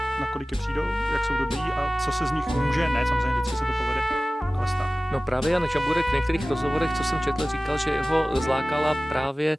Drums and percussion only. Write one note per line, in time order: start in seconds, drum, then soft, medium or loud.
0.53 brush sweep soft
0.53 snare soft
1.50 brush sweep soft
1.50 snare soft
1.50 hi-hat pedal soft
2.48 brush sweep soft
2.48 snare soft
3.47 brush sweep soft
3.47 snare soft
3.47 hi-hat pedal medium
4.45 brush sweep soft
5.42 brush sweep soft
5.42 snare soft
5.42 hi-hat pedal soft
6.40 brush sweep soft
6.40 snare soft
7.38 brush sweep soft
7.38 snare soft
7.38 hi-hat pedal medium
8.03 snare soft
8.35 brush sweep soft
8.35 snare soft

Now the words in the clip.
nakolik je přijdou, jak jsou dobrý a co se z nich může, ne, samozřejmě vždycky se to povede, ale stát. No právě Jan Žamburek v některých rozhovorech, co jsem četl, říkal, že jeho zlákala právě